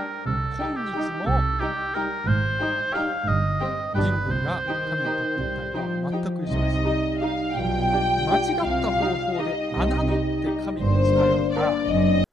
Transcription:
Already playing: A#4
0.26 C2 C3 A4
0.60 G3 D#4 G4 G5
0.77 G4
0.94 G3 D#4 G4 G5
1.26 C2 C3 A4
1.60 G3 D#4 G4 G5
1.94 G3 D#4 G4 A#4 G5
2.27 G#1 G#2 C5
2.60 G3 D#4 G4 G5
2.93 G3 D#4 G4 F5 G5
3.26 G1 G2 D#5
3.60 G3 C4 G4 G5
3.95 G1 G2 G3 D4 G4 B4 G5
4.30 C2 C3 C5
4.65 D#3 D#4 G4 G5
5.04 D#4 G4 G5
5.38 C2 C3 G3
5.74 F3 D#4 G4 G5
6.12 D#4 G4 G5
6.46 C2 C3 G3 D#4 D#5
6.84 D#4 G4
7.20 D#4 G4 F5
7.55 B1 B2 F4 G5
7.92 D4 G4
8.30 D4 G4
8.64 C2 C3 G3 F5
9.01 D#4 G4
9.37 D#4 G4 D#5
9.72 C2 C3
10.09 D#4 G4
10.46 D#4 G4
10.80 G1 G2 A#3 D4 C5
11.17 D4 A#4
11.53 D4 A#4 D5
11.88 F#1 F#2 C4 D#5

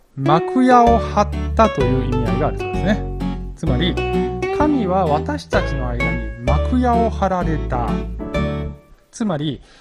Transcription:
0.26 F#4
0.71 A4
0.86 D2 D3 F#3 A3 D4 F#4 D5
1.32 D3 F#3 A3 D4 F#4
1.64 C#5
1.79 G1 D3 F#3 G3 B3 D4 G4 B4
2.12 A4
2.25 D3 F#3 B3 D4 G4
2.60 F#4
2.73 F#1 C#3 F#3 A#3 C#4 F#4
3.20 C#3 F#3 A#3 C#4 F#4
3.66 B1 B2 F#3 B3 D4 F#4
3.97 F#4
4.13 B2 F#3 B3 D4 F#4
4.42 G4
4.60 E2 E3 G3 B3 D4 E4 G4
5.06 E3 B3 D4 G4
5.52 A1 C#3 E3 A3 C#4 E4 A4 C#5
6.00 C#3 E3 A3 C#4 A4 C#5
6.47 D2 D3 F#3 A3 E4 F#4 D5
6.93 D3 F#3 A3 E4 F#4
7.41 A1 D3 F#3 A3 E4 F#4
7.71 F#3 A3 D4 E4
7.88 D3 F#3 A3 E4 F#4
8.19 F#3 A3 D4 E4
8.34 D2 D3 F#3 A3 D4 E4 F#4 D5

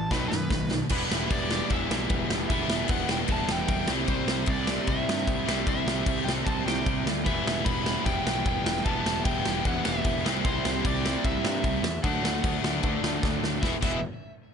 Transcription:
Already playing: A2 E3 A5
0.11 B1 B2 D#3 F#3 B4, kick, snare
0.30 F#2 B2 D#3 B4, snare
0.50 B1 B2 D#3, kick, snare
0.71 B2 D#3, snare
0.89 E1 E3 G3 B3 E4 B4, kick, crash
1.11 E1, snare
1.30 E1 D5, kick, crash
1.51 D5, snare
1.70 E1 E3 G3 B3 E5, kick, crash
1.74 E4
1.91 B1, snare
2.10 E1, kick, crash
2.30 E1, snare
2.49 E1 E3 G3 E5, kick, crash
2.53 B3 E4
2.69 E1, snare
2.88 E1 F#5, kick, crash
3.09 E1 G5, snare
3.28 E1 E3 G3, kick, crash
3.32 B3 E4 A5
3.49 E1 G5, snare
3.68 E1, kick, crash
3.88 C2 C3 G3 C4, snare
3.93 E4
4.08 C2 C5, kick, crash
4.27 C2, snare
4.46 C2 D5, kick, crash
4.67 C3 G3 C4 E4, snare
4.87 C2 E5, kick, crash
5.09 G2, snare
5.27 C2, kick, crash
5.46 C2 C3 G3 C4, snare
5.50 E4
5.67 C2 E5, kick, crash
5.87 C2, snare
6.06 C2, kick, crash
6.24 C2 C4 E4 G5
6.29 C3 G3, snare
6.44 C2 A5, kick, crash
6.65 C2 G5, snare
6.86 C2, kick, crash
7.05 D2, snare
7.25 E1 E3 G3 B3 E4 E5, kick, crash
7.46 E1, snare
7.65 E1 B5, kick, crash
7.86 snare
8.06 E1 E3 G3 G5, kick, crash
8.10 B3 E4
8.26 B1, snare
8.45 E1 G5, kick, crash
8.64 E1, snare
8.86 E1 E3 G3 B3 E4 A5, kick, crash
9.06 E1, snare
9.25 E1 G5, kick, crash
9.46 E1, snare
9.65 E1 E3 G3 B3 F#5, kick, crash
9.70 E4
9.85 E1 E5, snare
10.04 E1, kick, crash
10.25 C2 C3 G3 C4 E4, snare
10.45 C2 C5, kick, crash
10.65 C2, snare
10.85 C2 D5, kick, crash
11.06 C3 G3 C4 E4, snare
11.24 C2 E5, kick, crash
11.44 G2, snare
11.64 C2, kick, crash
11.83 E2, snare
12.03 D2 D3 F#3 A3 F#5, kick, crash
12.08 D4
12.23 D2, snare
12.43 D2, kick, crash
12.64 D2, snare
12.83 D2 D3 F#3 A3, kick, crash
12.88 D4
13.04 D2, snare
13.23 D2, kick, snare
13.42 D2, snare
13.62 E1 E3 G#3 B3 E4 E5, kick, snare
13.82 E1 E3 G#3 B3 E4 E5, kick, crash

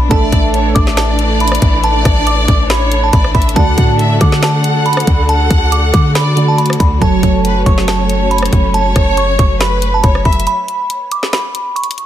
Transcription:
Already playing: B1 D4
0.09 A1 E3 A3 D4 A4 D5 E5 A5, kick, closed hi-hat
0.32 A1, kick, closed hi-hat
0.54 C#5, closed hi-hat
0.75 A1 D5 D6, kick, closed hi-hat
0.87 snare
0.97 A5, snare, closed hi-hat
1.19 closed hi-hat
1.40 B5, closed hi-hat
1.48 closed hi-hat
1.52 cross-stick, closed hi-hat
1.62 A1, kick, closed hi-hat
1.84 D5 A5, closed hi-hat
2.05 A1, kick, cross-stick, closed hi-hat
2.27 D6, closed hi-hat
2.48 A1 D6, kick, closed hi-hat
2.70 C#5 B5, snare, closed hi-hat
2.92 closed hi-hat
3.04 A5
3.13 A1 D5 B5, kick, closed hi-hat
3.24 cross-stick
3.34 A1 E5 B5, kick, closed hi-hat
3.42 closed hi-hat
3.49 closed hi-hat
3.55 D2 D3 A3 F#4 A4 D5 F#5 A5, kick, closed hi-hat
3.78 A2, kick, closed hi-hat
3.99 E5, closed hi-hat
4.21 D3 F#5 D6, kick, closed hi-hat
4.32 snare
4.43 A5, snare, closed hi-hat
4.64 closed hi-hat
4.86 B5, closed hi-hat
4.93 closed hi-hat
4.97 cross-stick, closed hi-hat
5.07 D2, kick, closed hi-hat
5.29 F#5 A5, closed hi-hat
5.50 D2, kick, closed hi-hat
5.72 D6, closed hi-hat
5.93 D3 D6, kick, closed hi-hat
6.15 D5 B5, snare, closed hi-hat
6.36 D3 A3 F#4 D5, closed hi-hat
6.48 A5
6.58 B5, closed hi-hat
6.66 closed hi-hat
6.70 cross-stick, closed hi-hat
6.80 D2 B5, kick, closed hi-hat
7.00 F#1 F#3 A3 C#4 F#4 A4 C#5 A5, kick, closed hi-hat
7.23 F#1, kick, closed hi-hat
7.45 B4, closed hi-hat
7.66 F#1 C#5 C#6, kick, closed hi-hat
7.78 snare
7.88 A5, snare, closed hi-hat
8.10 closed hi-hat
8.31 B5, closed hi-hat
8.38 closed hi-hat
8.43 cross-stick, closed hi-hat
8.53 F#1, kick, closed hi-hat
8.74 C#5 A5, closed hi-hat
8.96 F#1, kick, cross-stick, closed hi-hat
9.17 C#6, closed hi-hat
9.39 F#1 C#6, kick, closed hi-hat
9.60 B4 B5, snare, closed hi-hat
9.82 closed hi-hat
9.94 A5
10.03 F#1 C#5 B5, kick, closed hi-hat
10.15 cross-stick
10.25 F#1 E5 B5, kick, closed hi-hat
10.33 closed hi-hat
10.40 closed hi-hat
10.47 B5, closed hi-hat
10.68 closed hi-hat
10.90 closed hi-hat
11.12 D6, closed hi-hat
11.23 snare
11.33 B5, snare, closed hi-hat
11.55 closed hi-hat
11.76 C#6, closed hi-hat
11.84 closed hi-hat
11.91 closed hi-hat
11.98 closed hi-hat

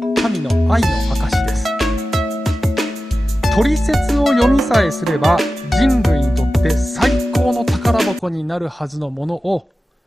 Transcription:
0.02 B3 G#4 E5
0.17 cross-stick, snare, clap, closed hi-hat
0.35 closed hi-hat
0.50 E2 B3 G#4 E5, closed hi-hat
0.82 A1 A3 E4 C#5 A5, kick, closed hi-hat, crash, shaker
1.00 shaker
1.15 closed hi-hat, shaker
1.32 A1 A3 E4 C#5 F#5, kick, shaker
1.48 cross-stick, closed hi-hat, shaker
1.65 E5, shaker
1.80 G#1 A3 E4 C#5, snare, clap, closed hi-hat, shaker
1.98 shaker
2.13 A3 E4 C#5 E5, kick, closed hi-hat, shaker
2.31 shaker
2.46 kick, snare, closed hi-hat, shaker
2.63 A3 E4 C#5, kick, shaker
2.78 cross-stick, snare, clap, closed hi-hat, shaker
2.96 shaker
3.11 G#1, closed hi-hat, shaker
3.29 shaker
3.43 A1 A3 F#4 D5 A5, kick, closed hi-hat, shaker
3.61 shaker
3.76 closed hi-hat, shaker
3.93 A1 A3 F#4 D5 F#5, kick, shaker
4.09 cross-stick, snare, closed hi-hat, shaker
4.26 E5, shaker
4.41 G#1 A3 F#4 C#5 D5, closed hi-hat, shaker
4.59 high timbale, shaker
4.74 A3 F#4 D5, kick, closed hi-hat, shaker
4.92 shaker
5.07 closed hi-hat, high timbale, shaker
5.24 A3 F#4 D5, kick, shaker
5.39 cross-stick, snare, clap, closed hi-hat, shaker
5.57 shaker
5.72 A1 A3 F#4 D5 F#5, closed hi-hat, shaker
5.90 shaker
6.04 B1 B3 F#4 D5, kick, closed hi-hat, shaker
6.22 shaker
6.37 closed hi-hat, shaker
6.54 B1 B3 F#4 D5, kick, shaker
6.70 cross-stick, closed hi-hat, shaker
6.87 shaker
7.02 A1 B3 F#4 D5, snare, clap, closed hi-hat, shaker
7.20 shaker
7.35 B3 F#4 D5, kick, closed hi-hat, shaker
7.52 shaker
7.67 kick, snare, closed hi-hat, shaker
7.85 B3 F#4 D5, kick, shaker
8.00 cross-stick, snare, clap, closed hi-hat, shaker

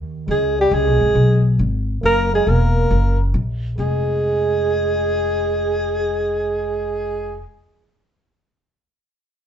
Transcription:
Already playing: D#2
0.28 C#2 G#3 G#4
0.59 G3 G4
0.71 C#2 G#3 G#4
0.87 B1
1.01 G#1
1.15 B1
1.59 G#1
2.03 F#1 A#3 A#4
2.34 G#3 G#4
2.47 E1 A#3 A#4
2.91 F#1
3.34 A#1
3.78 F1 G#3 G#4

